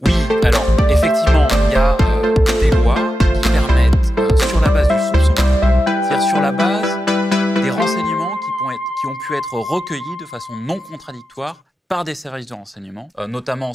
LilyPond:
<<
  \new Staff \with { instrumentName = "Soft synth lead" } { \time 4/4 \key a \minor \tempo 4 = 124 r8 a'8 c''8 d''8 e''8 e''8 d''8 c''8 | a'2. r4 | r8 a'8 c''8 d''8 e''8 c''8 d''8 e''8 | g''2. r4 |
c'''1~ | c'''1 | }
  \new Staff \with { instrumentName = "Synth pluck" } { \time 4/4 \key a \minor <a g' c''>16 r16 <a g' c''>16 r16 <a g' d''>16 r16 <a g' d''>16 r16 <a g' c''>16 r16 <a g' c''>16 r16 <a g' c''>16 r16 <a g' c''>16 r16 | <a f' c''>16 r16 <a f' c''>16 r16 <a f' c''>16 r16 <a f' c''>16 r16 <a f' c''>16 r16 <a f' c''>16 r16 <a f' c''>16 r16 <g e' c''>8~ | <g e' c''>8 <g e' c''>16 r16 <g e' c''>16 r16 <g e' c''>16 r16 <g e' c''>16 r16 <g e' c''>16 r16 <g e' c''>16 r16 <g e' c''>16 r16 | <g e' b'>16 r16 <g e' b'>16 r16 <g e' b'>16 r16 <g e' b'>16 r16 <g e' b'>16 r16 <g e' b'>16 r16 <g e' b'>16 r16 <g e' b'>16 r16 |
<a g' c''>1~ | <a g' c''>1 | }
  \new Staff \with { instrumentName = "Sub bass" } { \clef bass \time 4/4 \key a \minor a,,16 r8 g,,16 r16 a,,16 r16 d,16 r8 c,8 g,,8 e,,8 | a,,16 r8 c,16 r16 a,,16 r16 a,,16 r8 g,,8 a,,8 c,8~ | c,16 r8 c,16 r16 a,,16 r16 c,16 r8 d,8 c,8 b,,8 | r1 |
r1 | r1 | }
  \new DrumStaff \with { instrumentName = "Drums" } \drummode { \time 4/4 bd8. bd16 <hc sn>8 bd8 r4 <hc sn>4 | bd8. bd16 <hc sn>8 bd8 r8 bd8 <hc sn>4 | bd8. bd16 <hc sn>8 bd8 r4 <hc sn>4 | r4 r4 r4 r4 |
r4 r4 r4 r4 | r4 r4 r4 r4 | }
>>